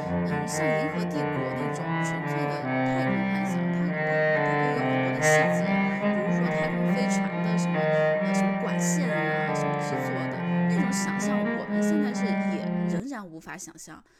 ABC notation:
X:1
M:3/4
L:1/16
Q:1/4=70
K:Dphr
V:1 name="Cello" clef=bass
F,, D, E,2 F, D, C, D, =E,2 D,2 | C,2 G,2 F,2 E,2 D,2 C,2 | [K:Fdor] E, F, G,2 A, F, E, F, G,2 F,2 | E,2 G,2 F,2 E,2 D,2 C,2 |
F,2 G,2 A, B, A,2 G,2 F,2 |]